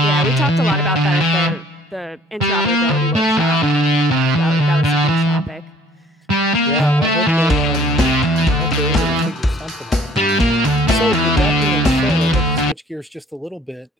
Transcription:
Already playing: D3
0.24 C3
0.49 E3
0.71 D3
0.96 D3
1.20 E3
2.41 G3
2.66 A#3
2.89 D3
3.15 A3
3.37 E3
3.63 D3
4.11 C3
4.36 E3
4.60 D3
4.84 D3
5.09 E3
6.30 G3
6.54 A#3
6.79 D3
7.02 A3
7.27 E3
7.50 D2 D3, kick, ride
7.74 ride, tambourine
7.88 tambourine
7.98 C2 C3, kick, snare, ride, tambourine
8.23 E2 E3, ride, tambourine
8.36 tambourine
8.46 D2 D3, kick, ride, tambourine
8.61 tambourine
8.71 D2 D3, ride, tambourine
8.85 tambourine
8.94 E2 E3, kick, snare, ride, tambourine
9.11 tambourine
9.19 ride, tambourine
9.36 tambourine
9.43 kick, ride
9.59 tambourine
9.68 ride, tambourine
9.81 tambourine
9.92 kick, snare, ride, tambourine
10.16 G2 G3, ride, tambourine
10.29 tambourine
10.40 A#2 A#3, kick, ride, tambourine
10.53 tambourine
10.64 D2 D3, ride, tambourine
10.78 tambourine
10.88 A2 A3, kick, snare, ride, tambourine
11.02 tambourine
11.12 E2 E3, ride, tambourine
11.26 tambourine
11.37 D2 D3, kick, ride
11.51 tambourine
11.61 ride, tambourine
11.73 tambourine
11.85 C2 C3, kick, snare, ride, tambourine
12.09 E2 E3, ride, tambourine
12.21 tambourine
12.33 D2 D3, kick, ride, tambourine
12.46 tambourine
12.57 D2 D3, ride, tambourine
12.68 tambourine

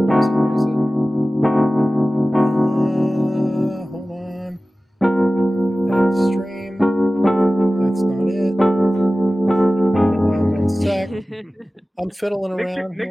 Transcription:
Already playing: G3 C4 F4 A4 A#4
0.08 D3 A3 C4 D#4 F#4
1.43 D3 A3 C4 D#4 F#4
2.32 D3 A3 C4 D#4 F#4
5.01 G3 C4 F4 A#4
5.89 G3 C4 F4 A#4
6.80 G#3 C#4 F#4 A#4
7.24 G3 C4 F4 A4
8.59 G3 C4 F4 A4
9.48 G3 C4 F4 A4
9.93 F#2 A3 C4 D#4 G#4

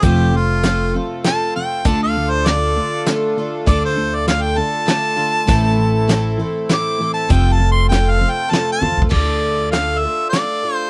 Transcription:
0.02 F1 F2 C3 F3 A3 C4 F4 G4 A4, kick, closed hi-hat
0.06 A4
0.33 F2 C3 F4
0.63 F2 C3 A3 C4 F4 A4, snare, closed hi-hat
0.94 F2 C3 C4 F4 A4
1.24 F2 C3 A3 C4 F4 A4 A5, snare, closed hi-hat
1.56 F2 C3 G5
1.84 D2 D3 A3 D4 F4 A4 A5, kick, closed hi-hat
2.03 F5
2.17 D3 A3
2.31 C5
2.46 D3 A3 D4 F4 A4 D5, snare, closed hi-hat
2.77 D3 A3 D4 F4 A4
3.06 D3 A3 D4 F4 A4, snare, closed hi-hat
3.37 D3 A3 D4 F4 A4
3.66 D2 D3 A3 D4 F4 A4 D5, kick, closed hi-hat
3.85 C5
3.97 D3 A3
4.15 D5
4.26 D3 A3 D4 F4 A4 F5, snare, closed hi-hat
4.42 G5
4.56 D3 A3 D4 F4 A4 A5
4.86 D3 A3 D4 F4 A4, snare, closed hi-hat
5.16 D3 A3 D4 F4 A4
5.46 A1 A2 E3 A3 C4 E4 A4, kick, closed hi-hat
5.50 A3 C4
5.78 E3
6.08 A2 E3 A3 C4 E4 A4, snare, closed hi-hat
6.38 A2 E3 A3 C4 E4 A4
6.69 A2 E3 A3 C4 E4 A4, snare, closed hi-hat
6.74 D6
6.99 A2 E3 C4 E4 A4
7.03 A3
7.14 A5
7.29 F1 F2 C3 F3 A3 C4 F4 A4 G5, kick, closed hi-hat
7.52 A5
7.60 F2 C3
7.72 C6
7.89 F2 C3 A3 C4 F4 A4 G5, snare, closed hi-hat
8.11 F5
8.18 F2 C3 C4 F4 A4
8.31 G5
8.48 F2 C3 A3 C4 F4 A4 A5
8.53 snare, closed hi-hat
8.72 A5
8.80 E2 F2 C3 C4 F4 A4, high tom
8.97 D2
9.02 kick
9.09 D2 D3 A3 D4 F4 A4 D5, kick, crash
9.14 A3 D4 F4 A4
9.72 A3 D4 F4 A4 F5, snare, closed hi-hat
9.99 A4 E5
10.04 D4 F4
10.30 A3 D4 F4 D5, snare, closed hi-hat
10.35 A4
10.63 D4 F4 A4
10.75 C5

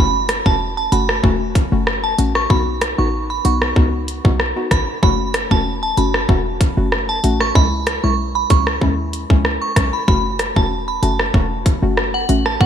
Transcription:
Already playing: F#1 A3 C#4 F#4 B5
0.29 cross-stick, closed hi-hat
0.46 E1 A3 C#4 F#4 A5, kick
0.77 A5
0.92 F#1 A3 C#4 F#4 B5, closed hi-hat
1.09 cross-stick
1.24 E1 A3 C#4 F#4, kick
1.55 kick, closed hi-hat
1.72 F#1 A3 C#4 F#4
1.87 cross-stick
2.04 A5
2.18 A1 A3 C#4 F#4, closed hi-hat
2.35 C#6, cross-stick
2.50 B1 B3 D#4 F#4 B5, kick
2.81 cross-stick, closed hi-hat
2.98 A1 B3 D#4 F#4 C#6
3.30 B5
3.45 B1 B3 D#4 F#4 C#6, closed hi-hat
3.62 cross-stick
3.76 C#2 B3 D#4 F#4, kick
4.08 closed hi-hat
4.24 B1 B3 D#4 F#4, kick
4.40 cross-stick
4.56 B3 D#4 F#4
4.71 A1 B5, kick, cross-stick, closed hi-hat
5.02 F#1 A3 C#4 F#4 B5, kick
5.34 cross-stick, closed hi-hat
5.51 E1 A3 C#4 F#4 A5, kick
5.83 A5
5.97 F#1 A3 C#4 F#4 B5, closed hi-hat
6.14 cross-stick
6.29 E1 A3 C#4 F#4, kick
6.61 kick, closed hi-hat
6.77 F#1 A3 C#4 F#4
6.92 cross-stick
7.09 A5
7.24 A1 A3 C#4 F#4, closed hi-hat
7.40 C#6, cross-stick
7.55 C#2 G#3 C#4 E4 B5, kick
7.87 cross-stick, closed hi-hat
8.03 B1 G#3 C#4 E4 C#6
8.35 B5
8.50 C#2 G#3 C#4 E4 C#6, kick, closed hi-hat
8.67 cross-stick
8.81 D#2 G#3 C#4 E4, kick
9.13 closed hi-hat
9.30 C#2 G#3 C#4 E4, kick
9.45 cross-stick
9.62 C#6
9.76 B1 G#3 C#4 E4, kick, cross-stick, closed hi-hat
9.93 B5
10.08 F#1 A3 C#4 F#4 B5, kick
10.39 cross-stick, closed hi-hat
10.56 E1 A3 C#4 F#4 A5, kick
10.88 B5
11.02 F#1 A3 C#4 F#4 A5, closed hi-hat
11.19 cross-stick
11.34 E1 A3 C#4 F#4, kick
11.66 kick, closed hi-hat
11.82 F#1 A3 C#4 F#4
11.97 cross-stick
12.14 F#5
12.29 A1 A3 C#4 F#4, closed hi-hat
12.46 A5, cross-stick
12.60 B1 B3 D#4 F#4 F#5, kick

